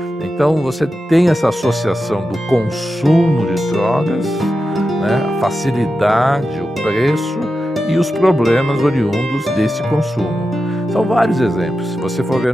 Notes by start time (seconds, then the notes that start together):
Already playing: F3 F4 A4 C5
0.20 A4
0.56 A4
0.92 C5
1.27 A#4
1.63 A#2 D5
2.01 F3
2.34 C5
2.72 F4
3.05 F3 A#4
3.39 D4
3.57 F4
3.74 A4
4.06 D4
4.24 G4
4.40 D#3 G3 A#3 D#4
4.75 G3 F4
4.79 D#4
4.89 F4
5.09 G4
5.43 A#4
5.75 A#2
6.09 D#4
6.42 G4
6.76 C5
7.07 D#3
7.42 D#4
7.76 D5
8.13 G4
8.45 D#3 C5
8.79 A#4
9.13 C5
9.46 C3 D5
9.83 A#2
10.18 F3
10.52 D4
10.88 G4
11.24 F3
11.61 G4
11.98 A#4
12.32 D4 A#4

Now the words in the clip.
Então, você tem essa associação do consumo de drogas, né, a facilidade, o preço e os problemas oriundos desse consumo. São vários exemplos. Se você for ver